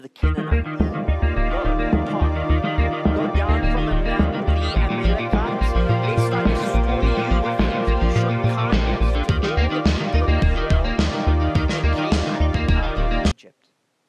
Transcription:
0.23 D#2 D#3 D#4 F4 G4 D5
0.37 D#3, snare
0.51 D#2 A#3
0.66 D#3
0.80 D#2 D#3, snare
0.94 D#3
1.08 D#2 D#4
1.22 D#2 A#3
1.36 D#1 A#3
1.51 D#3
1.65 D#1 D#3
1.79 A#3
1.93 D#2 D#3, snare
2.07 D#3
2.21 D#2 D#3
2.35 D#3
2.50 D#2 D#3
2.64 D#3, snare
2.78 D#2 A#3
2.92 D#3
3.05 D#2 D#3, snare
3.20 D#3
3.35 D#2 D#4
3.49 D#2 A#3
3.63 D#1 A#3
3.77 D#3
3.91 D#1 D#3
4.05 A#3
4.19 D#2 D#3, snare
4.34 D#3
4.48 D#2 D#3
4.62 D#3
4.76 A#1 A#2 A#3 F4 C5 D5
4.90 A#2, snare
5.04 A#1 F3
5.18 A#2
5.33 A#1 A#2, snare
5.47 A#2
5.61 A#1 A#3
5.75 A#1 F3
5.89 A#2 F3
6.03 A#2
6.17 A#2
6.32 F3
6.45 A#1 A#2, snare
6.60 A#2
6.74 A#1 A#2
6.88 A#2
7.02 A#1 A#2
7.17 A#2, snare
7.31 A#1 F3
7.45 A#2
7.59 A#1 A#2, snare
7.73 A#2
7.87 A#1 A#3
8.01 A#1 F3
8.16 A#2 F3
8.30 A#2
8.44 A#2
8.58 A#2
8.72 A#1 A#2, snare
8.86 A#2
9.00 A#1 A#2
9.15 D3
9.29 D#2 D#3 D#4 F4, kick
9.43 D#3, snare
9.57 D#2 A#3
9.71 D#3
9.85 D#2 D#3, snare
10.00 D#3
10.14 D#2 D#4
10.28 D#2 A#3
10.42 D#1 A#3, kick
10.56 D#3
10.70 D#1 D#3, kick
10.84 A#3
10.99 D#2 D#3, snare
11.13 D#3
11.27 D#2 D#3
11.41 D#3
11.55 D#2 D#3, kick
11.69 D#3, snare
11.83 D#2 A#3
11.98 D#3
12.12 D#2 D#3, snare
12.26 D#3
12.40 D#2 D#4
12.54 D#2 A#3, kick
12.69 D#1 A#3, kick
12.83 D#3
12.97 D#1 D#3
13.11 A#3
13.25 D#2 D#3, snare

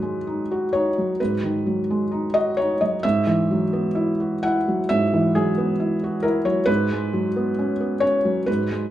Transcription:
Already playing: G#2 D#3 F#3 B4
0.02 G#3
0.27 D#4
0.51 F#4
0.73 D#4 C#5
0.98 F#3
1.20 G#2 B4
1.43 D#3
1.66 F#3
1.90 G#3
2.11 D#4
2.34 F#4 D#5
2.57 D#4 C#5
2.81 F#3 D#5
3.03 G#2 E5
3.27 E3
3.51 F#3
3.73 B3
3.95 E4
4.20 F#4
4.43 E4 F#5
4.68 F#3
4.89 G#2 E5
5.14 E3
5.35 F#3 G#4
5.58 B3
5.80 E4
6.04 F#4
6.23 E4 A#4
6.45 F#3 C#5
6.66 G#2 B4
6.92 G#3
7.13 F#3
7.36 B3
7.59 C#4
7.80 B3
8.00 C#4 C#5
8.25 F#3
8.46 G#2 B4
8.71 G#3

